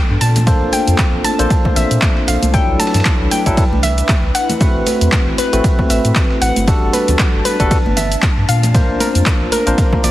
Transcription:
Already playing: analog synth pad B3 D4 A4, synth pluck G5
0.10 analog synth bass G2
0.21 analog synth bass A#2, analog synth pad C4 F4, synth pluck A5, open hi-hat, ride, shaker
0.36 snare, closed hi-hat, high conga, low conga, shaker
0.47 tine electric piano A#3 D4 A4 C5, kick, closed hi-hat, ride, shaker
0.62 analog synth bass A#1
0.73 synth pluck G5, open hi-hat, ride, high conga, shaker
0.88 analog synth bass F2, closed hi-hat, shaker
0.98 kick, snare, clap, closed hi-hat, ride, shaker
1.13 analog synth bass A#1
1.24 synth pluck A5, open hi-hat, ride, high conga, shaker
1.39 analog synth bass A#1, tine electric piano A#3 D4 A4 C5, closed hi-hat, shaker
1.50 kick, closed hi-hat, ride, shaker
1.65 kick, high conga, low conga
1.76 analog synth bass A#1, synth pluck E5, open hi-hat, ride, low conga, shaker
1.91 analog synth bass A#2, closed hi-hat, shaker
2.02 kick, snare, clap, closed hi-hat, ride, high conga, shaker
2.17 snare
2.28 analog synth bass A#1, synth pluck F5, open hi-hat, ride, shaker
2.42 analog synth bass C2, closed hi-hat, high conga, shaker
2.54 tine electric piano F#3 D4 E4 A4, analog synth pad D4 E4 B4, synth pluck G5, kick, closed hi-hat, ride, shaker
2.69 analog synth bass C2
2.80 synth pluck A5, snare, open hi-hat, ride, high conga, shaker
2.87 snare, ride
2.94 analog synth bass G2, snare, closed hi-hat, ride, low conga, shaker
3.00 snare, ride
3.05 kick, snare, clap, closed hi-hat, ride, shaker
3.20 analog synth bass C2
3.31 synth pluck G5, open hi-hat, ride, high conga, shaker
3.46 analog synth bass C2, tine electric piano F#3 D4 E4 A4, kick, closed hi-hat, shaker
3.57 kick, closed hi-hat, ride, shaker
3.72 analog synth bass C2, high conga
3.83 synth pluck E5, snare, open hi-hat, ride, low conga, shaker
3.98 closed hi-hat, shaker
4.08 kick, snare, clap, closed hi-hat, ride, high conga, shaker
4.24 analog synth bass C2
4.35 synth pluck F#5, open hi-hat, ride, shaker
4.49 snare, closed hi-hat, high conga, low conga, shaker
4.60 tine electric piano A3 C4 F#4 B4, analog synth pad C4, kick, closed hi-hat, ride, shaker
4.75 analog synth bass A1
4.86 synth pluck B4, open hi-hat, ride, high conga, shaker
5.01 analog synth bass E2, closed hi-hat, shaker
5.12 kick, snare, clap, closed hi-hat, ride, shaker
5.27 analog synth bass A1
5.38 synth pluck B4, open hi-hat, ride, high conga, shaker
5.53 analog synth bass A1, tine electric piano A3 C4 F#4 B4, closed hi-hat, shaker
5.64 kick, closed hi-hat, ride, shaker
5.79 kick, high conga, low conga
5.90 analog synth bass A1, synth pluck E5, open hi-hat, ride, low conga, shaker
6.05 analog synth bass A2, closed hi-hat, shaker
6.15 kick, snare, clap, closed hi-hat, ride, high conga, shaker
6.31 snare
6.42 analog synth bass A1, synth pluck F#5, open hi-hat, ride, shaker
6.56 analog synth bass G1, closed hi-hat, high conga, shaker
6.67 tine electric piano G3 D4 F#4 A4, analog synth pad B3 D4 A5, kick, closed hi-hat, ride, shaker
6.82 analog synth bass G1
6.93 synth pluck B4, open hi-hat, ride, high conga, shaker
7.08 analog synth bass D2, snare, closed hi-hat, low conga, shaker
7.19 kick, snare, clap, closed hi-hat, ride, shaker
7.34 analog synth bass G1
7.45 synth pluck B4, open hi-hat, ride, high conga, shaker
7.60 analog synth bass G1, tine electric piano G3 D4 F#4 A4, kick, closed hi-hat, shaker
7.71 kick, closed hi-hat, ride, shaker
7.86 analog synth bass G1, high conga
7.97 synth pluck E5, snare, open hi-hat, ride, low conga, shaker
8.12 closed hi-hat, shaker
8.22 kick, snare, clap, closed hi-hat, ride, high conga, shaker
8.38 analog synth bass G2
8.48 analog synth bass A#2, analog synth pad C4 F4, synth pluck F5, open hi-hat, ride, shaker
8.63 snare, closed hi-hat, high conga, low conga, shaker
8.74 tine electric piano A#3 D4 A#4 C5, kick, closed hi-hat, ride, shaker
8.89 analog synth bass A#1
9.00 synth pluck A#4, open hi-hat, ride, high conga, shaker
9.15 analog synth bass F2, closed hi-hat, shaker
9.26 kick, snare, clap, closed hi-hat, ride, shaker
9.41 analog synth bass A#1
9.52 synth pluck A#4, open hi-hat, ride, high conga, shaker
9.66 analog synth bass A#1, tine electric piano A#3 D4 A#4 C5, closed hi-hat, shaker
9.78 kick, closed hi-hat, ride, shaker
9.93 kick, high conga, low conga
10.04 analog synth bass A#1, synth pluck D5, open hi-hat, ride, low conga, shaker

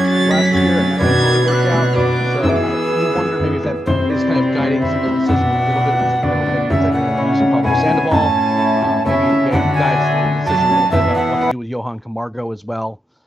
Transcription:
Already playing: lute F#3 C#4 A4, cello F#3, viola C#4, recorder F#4
0.07 violin A6
0.31 violin B6, frame drum
0.50 lute C#4 A4, viola C#4, recorder F#4, violin A6, frame drum
0.77 frame drum
0.97 lute B2 D4 B4, cello B2, viola D4, recorder F#4, violin G#6, frame drum
1.45 lute D4 B4, viola D4, recorder F#4, violin F#6
1.72 frame drum
1.93 lute D4 B4, viola D4, recorder F#4, violin D6, frame drum
2.20 frame drum
2.40 cello E3, lute G#3 E4 B4, viola B3, recorder G#4, violin E6, frame drum
2.44 lute E3
2.49 violin D6
2.56 violin E6
3.16 frame drum
3.39 frame drum
3.64 frame drum
3.86 lute C3, cello C3, viola C4, violin E4, recorder C5, frame drum
4.10 recorder D5
4.35 lute E4 C5
4.58 frame drum
4.80 viola C4, violin E4, lute E4 C5, recorder E5, frame drum
5.05 frame drum
5.27 lute B2, cello B2, viola D4, violin F#4, recorder F#5, frame drum
5.76 lute B3 F#4 D5
6.00 frame drum
6.22 lute D3 B3 F#4 D5, cello D3, viola D4, violin F#4, recorder D5, frame drum
6.46 frame drum
6.69 lute C#3, cello C#3, viola C#4, violin E4, recorder E5, frame drum
6.93 recorder F#5
7.17 lute G#3 E4 C#5
7.41 frame drum
7.63 lute B2 G#3 E4 C#5, cello B2, viola C#4, violin E4, recorder G#5, frame drum
7.88 frame drum
8.10 lute A2, cello A2, viola C#4, violin E4, recorder A5, frame drum
8.57 lute A3 E4 C#5
8.82 frame drum
9.05 lute C#3 A3 E4 C#5, cello C#3, viola C#4, violin E4, recorder E5, frame drum
9.30 frame drum
9.52 cello D3, lute D3, viola D4, violin F#4, recorder F#5, frame drum
9.75 recorder G#5
9.98 lute A3 F#4 D5
10.23 frame drum
10.46 cello F#3, lute F#3 A3 F#4 D5, viola D4, violin F#4, recorder A5, frame drum
10.70 viola C#4, frame drum
10.91 cello E3, lute E3, viola B3, violin G#4, recorder E5, frame drum
11.16 recorder F#5
11.41 lute G#3 E4 B4

